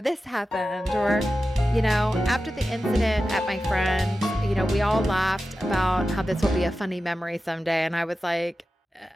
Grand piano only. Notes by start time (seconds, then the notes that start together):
0.51 C#5 A#5
0.88 C5 G#5
1.09 G#3 C4 D#4 F4
1.24 C5 G#5
1.58 G#4 F5
2.13 F#3 A#3 C#4 F4 A#4 F#5
2.83 G#3 A3 C4 F#4
3.18 G#3 A3 C4 A4
3.32 C5 A5
3.64 C5 G#5
3.77 A#4 F#5
3.87 G#4 F5
4.23 F5 C#6
4.57 G#3 C4 D#4 F4
4.93 G#3 C4 D#4 F4
5.62 G#3 C4 D#4 F4
5.97 G#3 C4 D#4 F4
6.44 G#3 C4 D#4 F4